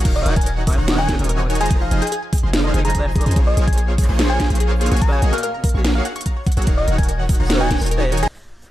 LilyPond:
<<
  \new Staff \with { instrumentName = "Soft synth lead" } { \time 4/4 \key ees \dorian \tempo 4 = 145 r16 ees''8 aes''8 r4 aes''8 r4 aes''16 | aes''16 f''8 aes''8 r4. bes''4~ bes''16 | r16 ees''8 aes''8 r4 aes''8 r4 r16 | bes''16 aes''8 f''16 f''16 r2 r8. |
r16 ees''8 aes''8 r4 aes''8 r4 aes''16 | }
  \new Staff \with { instrumentName = "Synth arpeggio sound" } { \time 4/4 \key ees \dorian bes'16 ees''16 bes'16 bes'16 bes'16 ges''16 bes'16 bes''16 bes'16 ees''16 bes'16 bes'16 bes'16 ges''16 bes'16 bes''16 | aes'16 ees''16 aes'16 aes'16 aes'16 aes''16 aes'16 c'''16 aes'16 ees''16 aes'16 aes'16 aes'16 aes''16 aes'16 c'''16 | aes'16 c''16 aes'16 aes'16 aes'16 f''16 aes'16 aes''16 aes'16 c''16 aes'16 aes'16 aes'16 f''16 aes'16 aes''16 | bes'16 f''16 bes'16 bes'16 bes'16 bes''16 bes'16 des'''16 bes'16 f''16 ges''16 des'''16 bes''16 des''16 ges''16 e'''16 |
bes'16 ees''16 bes'16 bes'16 bes'16 ges''16 bes'16 bes''16 bes'16 ees''16 bes'16 bes'16 bes'16 ges''16 bes'16 bes''16 | }
  \new Staff \with { instrumentName = "Supersaw synth" } { \time 4/4 \key ees \dorian <ees ees' ges' des'' f''>8 <ees ees' ges' des'' ges''>4~ <ees ees' ges' des'' ges''>16 <ees ees' ges' des'' ges''>4 <ees ees' ges' des'' aes''>4 <f ees' aes' c'' bes''>16~ | <f ees' aes' c'' bes''>8 <f ees' aes' c'' ees''>16 r4 <f ees' aes' c'' f''>8. <f ees' aes' c'' aes''>4~ <f ees' aes' c'' aes''>16 <f ees' aes' c'' aes''>16 | <bes f' aes' c'' des''>8 <bes f' aes' c'' des''>4~ <bes f' aes' c'' des''>16 <bes f' aes' c'' des''>4 <bes f' aes' c'' des''>4 <bes ges' aes' des'' aes''>16~ | <bes ges' aes' des'' aes''>8 <bes ges' aes' des'' ees''>16 r4 <bes ges' aes' des'' f''>8. r4 r16 <bes ges' aes' des'' ges''>16 |
<ees ees' ges' des'' f''>8 <ees ees' ges' des'' ges''>4~ <ees ees' ges' des'' ges''>16 <ees ees' ges' des'' ges''>4 <ees ees' ges' des'' aes''>4 <f ees' aes' c'' bes''>16 | }
  \new Staff \with { instrumentName = "808-style bass" } { \clef bass \time 4/4 \key ees \dorian ees,,8 ees,,4~ ees,,16 ees,,4 ees,,4 f,,16~ | f,,8 f,,16 r4 f,,8. f,,4~ f,,16 f,16 | bes,,8 bes,,4~ bes,,16 bes,,4 bes,,4 bes,,16~ | bes,,8 bes,,16 r4 bes,,8. r4 r16 bes,,16 |
ees,,8 ees,,4~ ees,,16 ees,,4 ees,,4 f,,16 | }
  \new DrumStaff \with { instrumentName = "Drums" } \drummode { \time 4/4 <cymc hh bd>8 hh16 <hh bd>32 hh32 hh8 <hho bd>32 hh16. <hh sn>8 <hh bd sn>16 hh32 hh32 hh8 hh32 hh32 hh32 hh32 | <hh bd>8 hh16 hh32 hh32 hh8 <hho bd>32 hh16. <hh sn>8 hh16 hh32 hh32 <hh bd>8 <hh bd>32 hh32 hh32 hh32 | <hh bd>8 hh16 <hh bd>32 hh32 hh8 <hho bd>32 hh16. <hh sn>8 <hh bd sn>16 hh32 hh32 hh8 hh32 hh32 hh32 hh32 | <hh bd>8 hh16 hh32 hh32 hh8 <hho bd>32 hh16. <hh sn>8 hh16 hh32 hh32 <hh bd>8 <hh bd>32 hh32 hh32 hh32 |
<hh bd>8 hh16 <hh bd>32 hh32 hh8 <hho bd>32 hh16. <hh sn>8 <hh bd sn>16 hh32 hh32 hh8 hh32 hh32 hh16 | }
>>